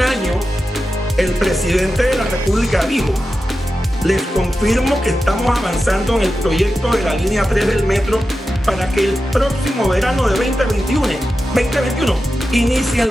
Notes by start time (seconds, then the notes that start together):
Already playing: G#3 D#4 G#4 C5 D#5 A#5
0.07 snare, closed hi-hat, ride
0.24 G#1, snare, closed hi-hat
0.33 kick
0.42 closed hi-hat, ride
0.59 kick, closed hi-hat
0.67 closed hi-hat
0.76 snare, closed hi-hat, ride
0.93 closed hi-hat
1.10 kick, closed hi-hat, ride
1.19 snare
1.27 D#1, closed hi-hat
1.36 closed hi-hat
1.44 D#1, snare, closed hi-hat, ride
1.53 snare, closed hi-hat
1.61 closed hi-hat
1.70 kick, closed hi-hat
1.79 closed hi-hat, ride, reverse cymbal
1.96 kick, closed hi-hat
2.04 closed hi-hat
2.13 snare, closed hi-hat, ride
2.21 snare
2.30 closed hi-hat
2.47 F1 F3 C4 F4 G4 A4, kick, closed hi-hat, crash, ride
2.56 snare
2.63 C5 G5, closed hi-hat
2.73 kick
2.81 snare, closed hi-hat, ride
2.99 F1, snare, closed hi-hat
3.07 kick
3.16 closed hi-hat, ride
3.33 kick, closed hi-hat
3.42 closed hi-hat
3.50 snare, closed hi-hat, ride
3.67 closed hi-hat
3.84 kick, closed hi-hat, ride
3.93 snare
4.01 C2, closed hi-hat
4.19 snare, closed hi-hat, ride
4.27 snare
4.36 D#1, closed hi-hat
4.44 kick, closed hi-hat
4.53 closed hi-hat, ride
4.70 kick, closed hi-hat, zap
4.79 closed hi-hat
4.87 C2, snare, closed hi-hat, ride
4.96 snare
5.04 closed hi-hat
5.21 F1, kick, closed hi-hat, ride
5.30 snare
5.39 closed hi-hat
5.47 kick
5.56 F5, snare, closed hi-hat, ride
5.73 F1, snare, closed hi-hat
5.81 kick
5.90 closed hi-hat, ride
6.07 kick, closed hi-hat
6.16 closed hi-hat
6.24 snare, closed hi-hat, ride
6.41 closed hi-hat
6.59 kick, closed hi-hat, ride
6.67 snare
6.76 C2, closed hi-hat
6.93 G1, snare, closed hi-hat, ride
7.01 snare
7.10 closed hi-hat
7.19 kick, closed hi-hat
7.27 F1, closed hi-hat, ride
7.44 kick, closed hi-hat
7.53 closed hi-hat
7.61 snare, closed hi-hat, ride
7.70 snare
7.79 F1, closed hi-hat
7.96 C2 C3 G3 C4 D4 D#4, kick, closed hi-hat, ride
8.04 snare
8.13 closed hi-hat
8.21 D5, kick
8.27 G4, snare, closed hi-hat, ride
8.47 C2, snare, closed hi-hat
8.56 kick
8.64 closed hi-hat, ride
8.81 kick, closed hi-hat
8.90 closed hi-hat
8.99 snare, closed hi-hat, ride
9.16 closed hi-hat
9.33 kick, closed hi-hat, ride
9.41 snare
9.50 G1, closed hi-hat
9.67 snare, closed hi-hat, ride
9.76 snare
9.84 A#1, closed hi-hat
9.93 kick, closed hi-hat
10.02 closed hi-hat, ride
10.19 kick, closed hi-hat
10.27 closed hi-hat
10.36 G1, snare, closed hi-hat, ride
10.44 snare
10.52 C5, closed hi-hat
10.70 C2, kick, closed hi-hat, ride
10.79 snare
10.87 closed hi-hat
10.96 kick
11.04 snare, closed hi-hat, ride
11.21 C2, snare, closed hi-hat
11.30 kick
11.39 closed hi-hat, ride
11.56 kick, closed hi-hat
11.64 closed hi-hat
11.73 snare, closed hi-hat, ride
11.90 closed hi-hat
12.07 kick, closed hi-hat, ride
12.16 snare
12.24 G1, closed hi-hat
12.33 closed hi-hat
12.41 A#1, snare, closed hi-hat, ride
12.50 snare, closed hi-hat
12.59 closed hi-hat
12.67 kick, closed hi-hat
12.76 snare, closed hi-hat, ride
12.87 snare
12.93 kick, closed hi-hat
12.99 snare, closed hi-hat